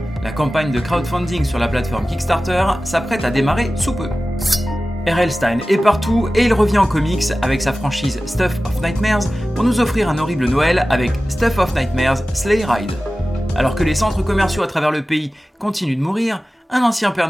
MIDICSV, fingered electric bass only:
0, 0, Header, 1, 2, 480
1, 0, Start_track
1, 0, Tempo, 606061
1, 1568, Time_signature, 4, 2, 24, 8
1, 11558, End_track
2, 0, Start_track
2, 0, Title_t, "Fingered electric bass"
2, 0, Program_c, 0, 33
2, 0, Note_on_c, 0, 34, 92
2, 586, Note_off_c, 0, 34, 0
2, 609, Note_on_c, 0, 34, 100
2, 1067, Note_off_c, 0, 34, 0
2, 1089, Note_on_c, 0, 37, 84
2, 1302, Note_off_c, 0, 37, 0
2, 1327, Note_on_c, 0, 29, 89
2, 1541, Note_off_c, 0, 29, 0
2, 1568, Note_on_c, 0, 29, 98
2, 2507, Note_off_c, 0, 29, 0
2, 2768, Note_on_c, 0, 29, 85
2, 3227, Note_off_c, 0, 29, 0
2, 3250, Note_on_c, 0, 29, 82
2, 3463, Note_off_c, 0, 29, 0
2, 3493, Note_on_c, 0, 29, 92
2, 4430, Note_off_c, 0, 29, 0
2, 4691, Note_on_c, 0, 39, 96
2, 4817, Note_on_c, 0, 29, 97
2, 4829, Note_off_c, 0, 39, 0
2, 5170, Note_off_c, 0, 29, 0
2, 5170, Note_on_c, 0, 36, 79
2, 5382, Note_off_c, 0, 36, 0
2, 5411, Note_on_c, 0, 34, 99
2, 6349, Note_off_c, 0, 34, 0
2, 6609, Note_on_c, 0, 34, 88
2, 7067, Note_off_c, 0, 34, 0
2, 7089, Note_on_c, 0, 34, 84
2, 7302, Note_off_c, 0, 34, 0
2, 7332, Note_on_c, 0, 34, 98
2, 8269, Note_off_c, 0, 34, 0
2, 8290, Note_on_c, 0, 34, 100
2, 8748, Note_off_c, 0, 34, 0
2, 8770, Note_on_c, 0, 37, 93
2, 8983, Note_off_c, 0, 37, 0
2, 9007, Note_on_c, 0, 29, 100
2, 9221, Note_off_c, 0, 29, 0
2, 9250, Note_on_c, 0, 29, 100
2, 10188, Note_off_c, 0, 29, 0
2, 10445, Note_on_c, 0, 29, 93
2, 10906, Note_off_c, 0, 29, 0
2, 10926, Note_on_c, 0, 29, 82
2, 11141, Note_off_c, 0, 29, 0
2, 11167, Note_on_c, 0, 29, 98
2, 11558, Note_off_c, 0, 29, 0
2, 11558, End_track
0, 0, End_of_file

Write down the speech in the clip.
La campagne de crowdfunding sur la plateforme Kickstarter s'apprête à démarrer sous peu. R.L. Stein est partout et il revient en comics avec sa franchise Stuff of Nightmares pour nous offrir un horrible Noël avec Stuff of Nightmares Sleigh Ride. Alors que les centres commerciaux à travers le pays continuent de mourir, un ancien Père